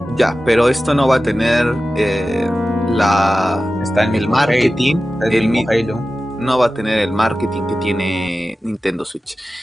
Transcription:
0.04 tuba D#2, trombone D#3, french horn section B3, trombone section B3, trumpet section B4
0.42 trombone section A#3
0.77 trombone section B3
1.12 trombone B2, french horn section B3, trombone section D#4, trumpet section B4
1.51 trombone D#3
2.24 tuba F2, trombone A#3, french horn section C#4, trombone section C#4, trumpet section B4
2.65 trombone section B3
3.00 trombone section C#4
3.37 tuba F#2, trombone G#3, french horn section C#4, trombone section D#4, trumpet section A#4
3.75 trombone F#3
4.12 trombone D#3
4.51 tuba C#2, trombone F3, trombone section C#4, french horn section C#4, trumpet section G#4
5.68 trombone A#2, french horn section C#4, trumpet section G#4
6.08 trombone C#3
6.93 tuba F#2, trombone G#3, french horn section C#4, trumpet section A#4
8.08 trombone F#3, trombone section A#3

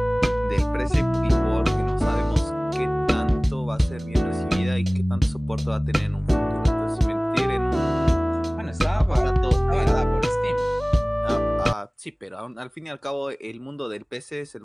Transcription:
Already playing: upright bass A1, flugelhorn B4
0.22 upright bass A1, cross-stick, closed hi-hat
0.58 flugelhorn D4, kick, closed hi-hat
0.90 flugelhorn F#4
0.94 upright bass B1, flugelhorn E4, kick, closed hi-hat
1.14 closed hi-hat
1.29 grand piano E3 A3 C#4 F#4, flugelhorn E4, kick, closed hi-hat
1.36 grand piano D4
1.65 upright bass G1, flugelhorn F#4, cross-stick, closed hi-hat
1.87 cross-stick
2.00 upright bass A1, grand piano E3 A3 D4 A4, flugelhorn D4, open hi-hat
2.32 upright bass D2, flugelhorn D#4, kick, closed hi-hat
2.37 flugelhorn E4
2.72 flugelhorn F#4, closed hi-hat
3.08 upright bass D2, grand piano E3 A3 D4 F#4, cross-stick, closed hi-hat
3.29 kick
3.44 kick, closed hi-hat
3.80 upright bass E2, kick, closed hi-hat
3.99 closed hi-hat
4.15 grand piano E3 A3 D4 F#4, kick, closed hi-hat
4.51 upright bass F#2, cross-stick, closed hi-hat
4.86 closed hi-hat
5.22 upright bass D2, kick, closed hi-hat
5.58 closed hi-hat
5.94 upright bass G1, cross-stick, closed hi-hat
6.28 upright bass A1, grand piano E3 A3 D4 F#4, flugelhorn D4, kick, closed hi-hat
6.65 flugelhorn E4, kick, closed hi-hat
6.97 flugelhorn F#4
7.01 flugelhorn E4, kick, closed hi-hat
7.37 upright bass B1, flugelhorn G4, cross-stick, closed hi-hat
7.58 flugelhorn F#4
7.71 upright bass D2, grand piano E3 A3 D4 F#4, flugelhorn E4, open hi-hat
8.08 upright bass E2, kick, closed hi-hat
8.44 closed hi-hat
8.80 upright bass F#1, cross-stick, closed hi-hat
9.00 kick
9.15 flugelhorn F#4, kick, closed hi-hat
9.36 kick
9.51 upright bass E1, flugelhorn G4, kick, closed hi-hat
9.86 grand piano E3 A3 D4 G4, flugelhorn A4, kick, closed hi-hat
10.23 upright bass A1, flugelhorn B4, cross-stick, closed hi-hat
10.58 upright bass G1, open hi-hat
10.81 flugelhorn D5
10.93 upright bass A1, kick, closed hi-hat
11.29 grand piano E3 A3 D4 G4, closed hi-hat
11.65 upright bass A1, cross-stick, closed hi-hat

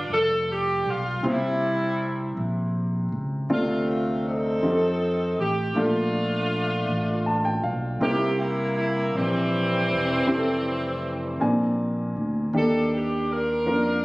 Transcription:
Already playing: upright piano G2 D4 F4 G4 B4, saxophone section F4
0.10 fingered electric bass F1, saxophone section A4
0.52 saxophone section G4
0.86 fingered electric bass B1, saxophone section F4
1.23 fingered electric bass C2, upright piano C3 C4 E4 G4 C5, saxophone section C4
1.27 saxophone section G3 E4
2.37 fingered electric bass A#1
3.12 fingered electric bass C#2
3.50 fingered electric bass D2, upright piano C3 C4 F4 A4 D5, saxophone section A3 C4 F4
3.89 saxophone section F4
4.27 saxophone section C4 D#4 A4
4.62 fingered electric bass F2, upright piano C4 D#4 F4 G4
4.70 upright piano A4
5.39 fingered electric bass A1, saxophone section G4
5.74 fingered electric bass A#1, upright piano A#2 A3 D4 F4 A4, saxophone section F4
5.78 saxophone section A3 D4
6.89 fingered electric bass A1
7.26 upright piano A5
7.45 upright piano G5
7.64 fingered electric bass B1, upright piano F5
8.00 fingered electric bass C2, upright piano C3 C4 D#4 G4 A#4, saxophone section A#3 E4 G4
8.08 upright piano E4
8.40 saxophone section E4
8.78 saxophone section E4
9.15 fingered electric bass A#1, saxophone section E3 G3 C4
9.91 fingered electric bass E1
10.27 fingered electric bass F1, upright piano C4 E4 G4
10.35 upright piano A4
11.40 fingered electric bass A#1, upright piano A#2 A#3 C4 D4 G#5
12.16 fingered electric bass D2
12.53 fingered electric bass D#2, upright piano D#3 A#3 D4 G4
12.57 saxophone section D4 A4
12.96 saxophone section G4
13.32 saxophone section D4 F4 A#4
13.65 fingered electric bass F2, upright piano A#3 C#4 F4 A#4
13.73 upright piano D4

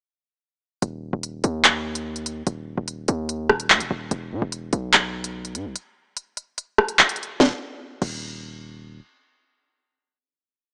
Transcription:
0.82 808-style bass D#1, closed hi-hat
1.13 808-style bass D#1
1.23 closed hi-hat
1.44 808-style bass D#2, closed hi-hat
1.64 clap, closed hi-hat
1.95 closed hi-hat
2.16 closed hi-hat
2.26 closed hi-hat
2.47 808-style bass D#1, closed hi-hat
2.78 808-style bass D#1
2.88 closed hi-hat
3.08 808-style bass D#2, closed hi-hat
3.29 closed hi-hat
3.49 808-style bass D#1, cross-stick
3.60 closed hi-hat
3.70 808-style bass D#2, clap
3.80 808-style bass D#1, closed hi-hat
3.91 808-style bass D#1
4.11 808-style bass E1, closed hi-hat
4.32 808-style bass B2
4.42 808-style bass E1
4.52 closed hi-hat
4.73 808-style bass B1, closed hi-hat
4.93 clap, closed hi-hat
5.24 closed hi-hat
5.45 closed hi-hat
5.55 808-style bass G#2, closed hi-hat
5.65 808-style bass B1
5.76 closed hi-hat
6.17 closed hi-hat
6.37 closed hi-hat
6.58 closed hi-hat
6.78 cross-stick
6.89 closed hi-hat
6.99 clap
7.09 closed hi-hat
7.16 closed hi-hat
7.23 closed hi-hat
7.40 808-style bass D#1, snare
8.02 808-style bass D#1, crash

